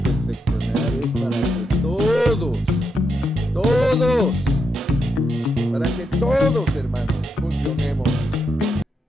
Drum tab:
HH |x-x-x-xxx-x-x-o-|x-xxx-oxx-xxx-ox|x-x-x-oxx-x-x-o-|x-xxx-oxx-xxx-ox|
SD |-----o---oo---o-|----------o-----|--o-------o-----|----------o---o-|
BD |o--o--o---o-o---|o--o------o-----|o--o------o-----|o--o------o-----|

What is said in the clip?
perfeccionar es para que todos todos. Para que todos, hermano, funcionemos.